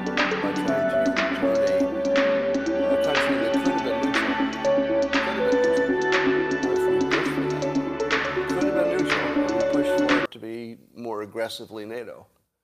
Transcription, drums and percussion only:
0.07 closed hi-hat soft
0.18 clap loud
0.18 closed hi-hat medium
0.31 closed hi-hat soft
0.56 closed hi-hat soft
0.68 closed hi-hat medium
1.06 closed hi-hat soft
1.17 clap loud
1.17 closed hi-hat medium
1.55 closed hi-hat soft
1.67 closed hi-hat medium
1.80 closed hi-hat soft
2.05 closed hi-hat soft
2.17 clap loud
2.17 closed hi-hat medium
2.54 closed hi-hat soft
2.66 closed hi-hat medium
3.04 closed hi-hat soft
3.16 clap loud
3.16 closed hi-hat medium
3.54 closed hi-hat soft
3.66 closed hi-hat medium
3.78 closed hi-hat soft
4.03 closed hi-hat soft
4.15 clap loud
4.15 closed hi-hat medium
4.53 closed hi-hat soft
4.65 closed hi-hat medium
5.02 closed hi-hat medium
5.14 clap loud
5.14 closed hi-hat medium
5.52 closed hi-hat soft
5.64 closed hi-hat medium
5.77 closed hi-hat soft
6.02 closed hi-hat soft
6.13 clap loud
6.13 closed hi-hat medium
6.51 closed hi-hat medium
6.63 closed hi-hat medium
6.76 closed hi-hat soft
7.01 closed hi-hat soft
7.12 clap loud
7.12 closed hi-hat medium
7.26 closed hi-hat soft
7.50 closed hi-hat medium
7.62 closed hi-hat medium
7.75 closed hi-hat soft
8.00 closed hi-hat soft
8.12 clap loud
8.12 closed hi-hat medium
8.25 closed hi-hat soft
8.50 closed hi-hat medium
8.61 closed hi-hat medium
8.99 closed hi-hat medium
9.11 clap loud
9.11 closed hi-hat medium
9.49 closed hi-hat medium
9.60 closed hi-hat medium
9.73 closed hi-hat soft
9.98 closed hi-hat soft
10.10 clap loud
10.10 closed hi-hat medium

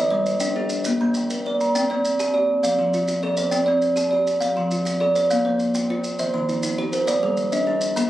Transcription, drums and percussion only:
0.26 maracas medium
0.40 maracas medium
0.69 maracas medium
0.84 maracas medium
1.14 maracas medium
1.30 maracas medium
1.61 maracas medium
1.75 maracas medium
2.05 maracas medium
2.20 maracas medium
2.64 maracas medium
2.94 maracas medium
3.08 maracas medium
3.37 maracas medium
3.52 maracas medium
3.82 maracas medium
3.97 maracas medium
4.27 maracas medium
4.41 maracas medium
4.71 maracas medium
4.86 maracas medium
5.16 maracas medium
5.30 maracas medium
5.59 maracas medium
5.74 maracas medium
6.04 maracas medium
6.19 maracas medium
6.49 maracas medium
6.63 maracas medium
6.93 maracas medium
7.08 maracas medium
7.37 maracas soft
7.52 maracas medium
7.81 maracas medium
7.97 maracas medium

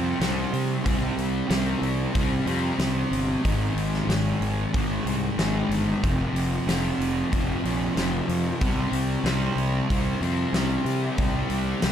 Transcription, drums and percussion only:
0.21 snare loud
0.21 open hi-hat medium
0.54 open hi-hat soft
0.86 kick loud
0.86 open hi-hat medium
1.18 open hi-hat medium
1.50 snare loud
1.50 open hi-hat medium
1.83 open hi-hat soft
2.15 kick medium
2.15 open hi-hat medium
2.47 open hi-hat soft
2.79 snare medium
2.79 open hi-hat medium
3.13 open hi-hat soft
3.45 kick loud
3.45 open hi-hat medium
3.78 open hi-hat soft
3.94 snare soft
4.10 snare medium
4.10 open hi-hat medium
4.42 open hi-hat soft
4.74 kick loud
4.74 open hi-hat medium
5.07 open hi-hat soft
5.39 snare medium
5.39 open hi-hat medium
5.71 open hi-hat soft
6.04 kick medium
6.04 open hi-hat medium
6.36 open hi-hat medium
6.69 snare loud
6.69 open hi-hat medium
7.01 open hi-hat soft
7.33 kick loud
7.33 open hi-hat medium
7.65 open hi-hat soft
7.97 snare medium
7.97 open hi-hat medium
8.29 open hi-hat soft
8.61 kick loud
8.61 open hi-hat medium
8.93 open hi-hat medium
9.26 snare loud
9.26 open hi-hat medium
9.58 open hi-hat soft
9.90 kick medium
9.90 open hi-hat medium
10.23 open hi-hat soft
10.54 snare medium
10.54 open hi-hat medium
10.86 open hi-hat soft
11.18 kick medium
11.18 open hi-hat medium
11.50 open hi-hat soft
11.82 snare loud
11.82 open hi-hat medium

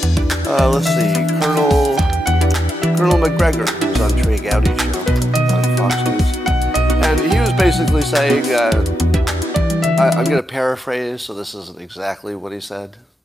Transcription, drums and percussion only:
0.03 closed hi-hat medium
0.17 kick loud
0.17 closed hi-hat medium
0.31 clap loud
0.31 closed hi-hat medium
0.45 closed hi-hat medium
0.59 kick medium
0.59 closed hi-hat medium
0.73 closed hi-hat medium
0.87 closed hi-hat medium
1.01 closed hi-hat soft
1.15 closed hi-hat medium
1.29 closed hi-hat medium
1.43 clap loud
1.43 closed hi-hat loud
1.57 closed hi-hat medium
1.71 kick medium
1.71 open hi-hat medium
1.85 closed hi-hat medium
1.99 kick loud
1.99 closed hi-hat medium
2.13 closed hi-hat medium
2.27 closed hi-hat medium
2.41 closed hi-hat medium
2.55 clap loud
2.55 closed hi-hat medium
2.69 closed hi-hat medium
2.83 closed hi-hat medium
2.97 closed hi-hat medium
3.11 kick medium
3.11 closed hi-hat medium
3.25 closed hi-hat soft
3.39 kick medium
3.39 closed hi-hat medium
3.53 closed hi-hat medium
3.67 clap loud
3.67 closed hi-hat loud
3.81 closed hi-hat medium
3.95 open hi-hat medium
4.09 closed hi-hat medium
4.23 kick loud
4.23 closed hi-hat medium
4.37 closed hi-hat medium
4.51 closed hi-hat medium
4.65 kick loud
4.65 closed hi-hat medium
4.79 clap loud
4.79 closed hi-hat medium
4.94 closed hi-hat soft
5.08 kick medium
5.08 closed hi-hat medium
5.22 closed hi-hat medium
5.35 closed hi-hat medium
5.49 closed hi-hat soft
5.64 closed hi-hat medium
5.77 closed hi-hat soft
5.91 clap loud
5.91 closed hi-hat loud
6.06 closed hi-hat medium
6.19 kick medium
6.19 open hi-hat medium
6.34 closed hi-hat medium
6.48 kick loud
6.48 closed hi-hat medium
6.62 closed hi-hat soft
6.75 closed hi-hat medium
6.90 closed hi-hat medium
7.04 clap loud
7.04 closed hi-hat medium
7.18 closed hi-hat medium
7.32 kick medium
7.32 closed hi-hat medium
7.46 closed hi-hat medium
7.60 kick medium
7.60 closed hi-hat medium
7.74 closed hi-hat soft
7.88 kick medium
7.88 closed hi-hat medium
8.02 closed hi-hat soft
8.16 clap loud
8.16 closed hi-hat loud
8.30 closed hi-hat medium
8.44 open hi-hat medium
8.58 closed hi-hat medium
8.72 kick loud
8.72 closed hi-hat medium
8.86 closed hi-hat soft
9.00 closed hi-hat medium
9.14 kick loud
9.14 closed hi-hat medium
9.28 clap loud
9.28 closed hi-hat medium
9.42 closed hi-hat medium
9.56 kick medium
9.56 closed hi-hat medium
9.70 closed hi-hat medium
9.84 closed hi-hat medium
9.98 closed hi-hat soft
10.12 closed hi-hat medium
10.26 closed hi-hat medium

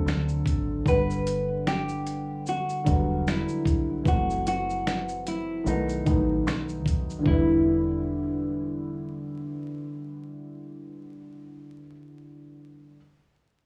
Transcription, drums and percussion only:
0.08 finger snap medium
0.08 snare loud
0.08 shaker medium
0.28 shaker soft
0.46 kick medium
0.46 closed hi-hat medium
0.46 shaker soft
0.86 kick loud
0.86 shaker medium
1.10 shaker soft
1.27 closed hi-hat medium
1.27 shaker medium
1.67 finger snap medium
1.67 snare loud
1.67 shaker medium
1.89 shaker soft
2.07 closed hi-hat medium
2.07 shaker soft
2.46 shaker medium
2.69 shaker soft
2.86 kick medium
2.86 closed hi-hat medium
2.86 shaker soft
3.27 finger snap medium
3.27 snare loud
3.27 shaker medium
3.48 shaker soft
3.65 kick medium
3.65 closed hi-hat medium
3.65 shaker soft
4.05 kick loud
4.05 shaker medium
4.30 shaker soft
4.47 closed hi-hat medium
4.47 shaker medium
4.70 shaker soft
4.87 finger snap medium
4.87 snare loud
4.87 shaker medium
5.09 shaker soft
5.27 closed hi-hat medium
5.27 shaker soft
5.67 shaker medium
5.89 shaker soft
6.06 kick medium
6.06 closed hi-hat soft
6.06 shaker soft
6.47 finger snap medium
6.47 snare loud
6.47 shaker medium
6.69 shaker soft
6.86 kick medium
6.86 closed hi-hat medium
6.86 shaker soft
7.10 shaker soft
7.26 kick loud

